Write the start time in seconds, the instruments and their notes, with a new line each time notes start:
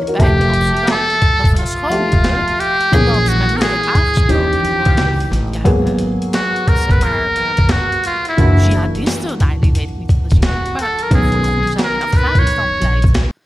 Already playing: upright piano E3 A#3 D#4
0.07 upright piano F#4 A#4, closed hi-hat
0.18 upright bass F1, upright piano F3 A3 G4 E5, kick, closed hi-hat
0.24 muted trumpet G4
0.41 closed hi-hat
0.54 closed hi-hat
0.77 closed hi-hat
0.87 muted trumpet A4, snare, closed hi-hat
1.10 closed hi-hat
1.22 kick, closed hi-hat
1.44 upright bass F1, kick, closed hi-hat
1.56 muted trumpet F4, closed hi-hat
1.90 upright piano F3 A3 G4 E5, closed hi-hat
2.12 upright bass E1, kick, closed hi-hat
2.24 snare, closed hi-hat
2.48 closed hi-hat
2.60 muted trumpet G4, closed hi-hat
2.81 closed hi-hat
2.92 upright bass A#1, upright piano E3 A#3 C#4 G#4, muted trumpet G#4, kick, closed hi-hat
3.14 closed hi-hat
3.26 muted trumpet F#4, closed hi-hat
3.49 closed hi-hat
3.57 muted trumpet A#4
3.61 muted trumpet G#4, snare, closed hi-hat
3.83 closed hi-hat
3.95 kick, closed hi-hat
4.17 upright bass A#1, kick, closed hi-hat
4.29 upright bass D#2, upright piano E3 C#4 D#4 G4, muted trumpet G4, closed hi-hat
4.53 closed hi-hat
4.63 upright bass E2, closed hi-hat
4.85 upright bass D#2, kick, closed hi-hat
4.97 upright bass C#2, snare, closed hi-hat
5.20 closed hi-hat
5.31 upright bass A1, snare, closed hi-hat
5.53 closed hi-hat
5.64 upright bass G#1, upright piano F#3 A#3 B3 G#4, kick, closed hi-hat
5.87 closed hi-hat
5.99 closed hi-hat
6.22 closed hi-hat
6.33 muted trumpet F#4, snare, closed hi-hat
6.56 closed hi-hat
6.68 muted trumpet A#4, kick, closed hi-hat
6.90 upright bass G#1, muted trumpet B4, kick, closed hi-hat
7.01 muted trumpet A#4, closed hi-hat
7.36 closed hi-hat
7.57 upright bass F#1, kick, closed hi-hat
7.69 muted trumpet F#4, snare, closed hi-hat
7.92 closed hi-hat
8.05 muted trumpet F4, closed hi-hat
8.25 muted trumpet E4, closed hi-hat
8.37 upright bass F#1, upright piano E3 A#3 D4 F#4, kick, closed hi-hat
8.60 closed hi-hat
8.71 closed hi-hat
8.95 closed hi-hat
9.06 snare, closed hi-hat
9.29 closed hi-hat
9.40 kick, closed hi-hat
9.63 upright bass F#1, kick, closed hi-hat
9.75 closed hi-hat
10.09 kick, closed hi-hat
10.31 upright bass E1, kick, closed hi-hat
10.42 muted trumpet F#4, snare, closed hi-hat
10.66 closed hi-hat
10.79 muted trumpet A4, closed hi-hat
10.99 closed hi-hat
11.03 muted trumpet A#4
11.10 upright bass B1, upright piano D#3 B3 C#4 A#4, kick, closed hi-hat
11.14 muted trumpet G#4
11.32 closed hi-hat
11.44 closed hi-hat
11.67 closed hi-hat
11.78 snare, closed hi-hat
11.84 muted trumpet A#4
12.01 closed hi-hat
12.12 kick, closed hi-hat
12.17 muted trumpet B4
12.35 upright bass B1, muted trumpet C#5, kick, closed hi-hat
12.47 closed hi-hat
12.70 muted upright bass stroke
12.82 upright bass A#1, closed hi-hat
13.02 kick, closed hi-hat
13.14 snare, closed hi-hat